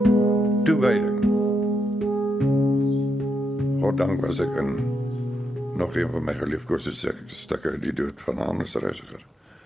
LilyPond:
<<
  \new Staff \with { instrumentName = "Handpan" } { \time 6/8 \key gis \minor \tempo 4. = 51 b4 gis'8 b4 gis'8 | cis'4 gis'8 cis'4 gis'8 | b4 gis'8 b4 fis'8 | b4 gis'8 b4 gis'8 | }
  \new Staff \with { instrumentName = "Handpan" } { \clef bass \time 6/8 \key gis \minor gis4. gis4. | cis4. cis4. | b,4. b,4. | gis4. gis4. | }
>>